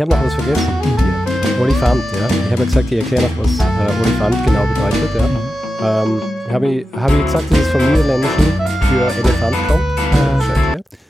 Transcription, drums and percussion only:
0.11 kick, ride
0.39 snare, ride
0.55 snare, ride
0.83 snare, ride
0.99 kick, ride
1.27 snare, ride
1.43 snare, ride
1.70 kick, snare, ride
1.86 kick, ride
2.14 snare, ride
2.29 snare, ride
2.57 snare, ride
2.73 kick, ride
3.01 snare, ride
3.17 snare, ride
3.44 kick, snare, ride
3.60 kick, ride
3.88 snare, ride
4.04 snare, ride
4.32 snare, ride
4.47 kick, snare, ride
4.75 snare, ride
4.91 snare, ride
5.19 kick, snare, ride
7.08 kick, snare, closed hi-hat
7.36 snare, closed hi-hat
7.52 kick, snare, closed hi-hat
7.80 snare, closed hi-hat
7.95 kick, closed hi-hat
8.23 snare, closed hi-hat
8.38 kick, snare, closed hi-hat
8.67 snare, closed hi-hat
8.82 kick, snare, closed hi-hat
9.09 snare, closed hi-hat
9.24 kick, snare, closed hi-hat
9.53 snare, closed hi-hat
9.69 kick, closed hi-hat
9.97 snare, closed hi-hat
10.12 kick, snare, closed hi-hat
10.40 snare, closed hi-hat
10.55 kick, closed hi-hat

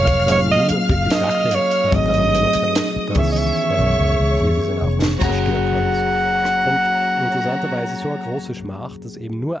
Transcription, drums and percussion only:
0.07 kick, closed hi-hat
0.28 closed hi-hat
0.69 closed hi-hat
0.89 kick, closed hi-hat
1.10 snare, closed hi-hat
1.30 closed hi-hat
1.51 closed hi-hat
1.71 closed hi-hat
1.92 kick, closed hi-hat
2.14 closed hi-hat
2.35 closed hi-hat
2.53 closed hi-hat
2.75 snare, closed hi-hat
3.15 kick, closed hi-hat
3.36 closed hi-hat
5.02 snare
5.21 kick, crash
6.45 cross-stick

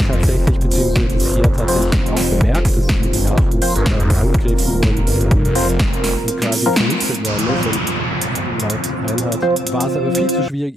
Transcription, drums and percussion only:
0.13 closed hi-hat
0.23 kick, open hi-hat
0.47 kick, closed hi-hat
0.61 closed hi-hat
0.71 open hi-hat
0.96 kick, snare, closed hi-hat
1.10 closed hi-hat
1.20 open hi-hat
1.34 closed hi-hat
1.44 kick, closed hi-hat
1.58 closed hi-hat
1.68 open hi-hat
1.82 closed hi-hat
1.92 kick, snare, closed hi-hat
2.06 closed hi-hat
2.17 snare, open hi-hat
2.41 kick, closed hi-hat
2.55 snare, closed hi-hat
2.65 kick, open hi-hat
2.89 kick, snare, closed hi-hat
3.03 closed hi-hat
3.13 open hi-hat
3.27 closed hi-hat
3.38 kick, closed hi-hat
3.51 closed hi-hat
3.62 open hi-hat
3.76 closed hi-hat
3.86 kick, snare, closed hi-hat
4.00 closed hi-hat
4.10 kick, open hi-hat
4.34 kick, closed hi-hat
4.48 closed hi-hat
4.59 open hi-hat
4.83 kick, snare, closed hi-hat
4.97 closed hi-hat
5.07 open hi-hat
5.21 closed hi-hat
5.31 kick, closed hi-hat
5.45 closed hi-hat
5.55 open hi-hat
5.69 closed hi-hat
5.79 kick, snare, closed hi-hat
5.93 closed hi-hat
6.04 snare, open hi-hat
6.28 closed hi-hat
6.42 snare, closed hi-hat
6.52 open hi-hat
6.76 snare, closed hi-hat
6.90 closed hi-hat
7.00 open hi-hat
7.14 closed hi-hat
7.25 closed hi-hat
7.39 closed hi-hat
7.63 closed hi-hat
7.73 closed hi-hat
7.87 closed hi-hat
8.21 closed hi-hat
8.35 closed hi-hat
8.60 closed hi-hat
8.70 closed hi-hat
8.84 closed hi-hat
9.08 closed hi-hat
9.18 closed hi-hat
9.32 closed hi-hat
9.56 closed hi-hat
9.67 closed hi-hat
9.80 closed hi-hat
10.15 closed hi-hat
10.29 closed hi-hat

